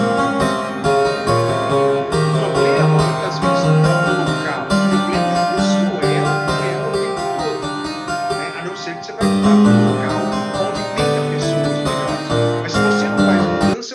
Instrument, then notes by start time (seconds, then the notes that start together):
harpsichord
Already playing: A#2 C4 F5
0.18 C#4
0.40 C3 C4 D#5
0.84 C#3 F4
1.05 D#4
1.27 A#2 F4 C#5
1.48 C3
1.70 C#3
2.12 D#3 G4 A#4
2.34 C3
2.55 C#3 F4
2.77 D#3
2.99 C3 D#4 C5
3.42 F3 C#4
3.63 D#3
3.84 F3 C4 F5
4.06 D4
4.27 C3 D#4
4.70 G3 F4 D5
4.92 D4
5.13 F3 D#4
5.35 F4
5.57 G3 D4
6.02 D3 G4
6.25 F4
6.48 C3 D#4 C5
6.94 G4
7.17 F4
7.39 D#4
7.62 D4
7.85 D#4
8.08 F4
8.30 G4
9.21 G2 G4 D#5
9.43 G#2 C4
9.65 A#2 D4
9.87 C3
10.09 D#4
10.32 C4
10.54 D4
10.75 D#4
10.98 D3 B3 D5
11.42 E4
11.64 D4
11.85 C3 C4 D#5
12.08 D#4
12.30 A#2 D4
12.74 G#2 C4 F5
13.18 G2 D4
13.39 F2
13.61 G2 D#4 G5